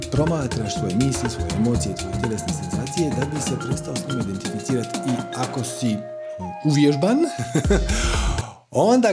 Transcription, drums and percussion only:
0.02 open hi-hat, djembe tone, shaker
0.16 mid tom, high conga, low conga, shaker
0.26 cross-stick, djembe tone, shaker
0.40 high conga, shaker
0.51 cross-stick, open hi-hat, mid tom, djembe tone, shaker
0.66 shaker
0.76 mid tom, djembe tone, shaker
0.90 open hi-hat
1.01 open hi-hat, djembe tone, shaker
1.14 djembe slap, shaker
1.25 cross-stick, djembe tone, shaker
1.38 djembe bass, shaker
1.50 open hi-hat, mid tom, djembe slap, djembe tone, shaker
1.64 shaker
1.74 mid tom, djembe tone, djembe bass, shaker
1.99 open hi-hat, djembe tone, shaker
2.13 high conga, low conga, shaker
2.23 cross-stick, djembe tone, shaker
2.38 high conga, shaker
2.48 open hi-hat, mid tom, djembe tone, shaker
2.63 shaker
2.72 mid tom, djembe tone, shaker
2.87 open hi-hat, shaker
2.97 open hi-hat, high conga, djembe tone, shaker
3.11 mid tom, high conga, shaker
3.22 cross-stick, djembe tone, shaker
3.35 djembe slap, high conga, shaker
3.47 open hi-hat, mid tom, djembe tone, shaker
3.61 shaker
3.71 kick, mid tom, djembe tone, djembe bass, shaker
3.96 open hi-hat, mid tom, djembe tone, shaker
4.09 high conga, low conga, shaker
4.20 kick, mid tom, djembe tone, shaker
4.34 high conga, shaker
4.45 open hi-hat, mid tom, djembe tone, shaker
4.60 shaker
4.69 kick, mid tom, djembe tone, shaker
4.83 open hi-hat
4.94 open hi-hat, mid tom, djembe tone, shaker
5.08 djembe slap, shaker
5.19 kick, mid tom, djembe tone, shaker
5.32 djembe bass, shaker
5.43 open hi-hat, mid tom, djembe slap, djembe tone, shaker
5.58 shaker
7.64 kick, crash, djembe tone, shaker
7.89 open hi-hat, djembe tone, shaker
8.03 high conga, shaker
8.14 kick, cross-stick, clap, djembe tone, shaker
8.27 high conga, low conga, djembe bass, shaker
8.38 djembe tone, low conga

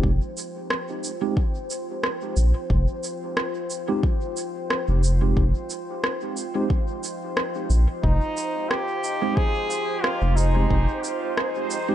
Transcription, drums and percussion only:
0.03 kick
0.37 cabasa
0.70 cross-stick
1.04 cabasa
1.37 kick
1.70 cabasa
2.04 cross-stick
2.37 cabasa
2.70 kick
3.04 cabasa
3.37 cross-stick
3.70 cabasa
4.03 kick
4.37 cabasa
4.70 cross-stick
5.04 cabasa
5.37 kick
5.70 cabasa
6.04 cross-stick
6.37 cabasa
6.70 kick
7.04 cabasa
7.37 cross-stick
7.71 cabasa
8.04 kick
8.37 cabasa
8.71 cross-stick
9.04 cabasa
9.37 kick
9.71 cabasa
10.04 cross-stick
10.37 cabasa
10.70 kick
11.04 cabasa
11.37 cross-stick
11.71 cabasa

